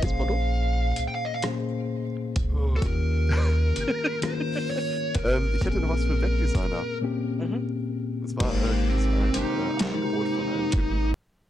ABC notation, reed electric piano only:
X:1
M:6/8
L:1/8
Q:3/8=43
K:Bbdor
V:1 name="Reed electric piano"
[B,,B,DAc]3 [B,,B,DAc]3 | [E,B,DFG]3 [E,B,DFB]3 | [B,,B,CDGA]3 [B,,B,CDG]3 | [A,EGBc]3 [A,EGBc]3 |]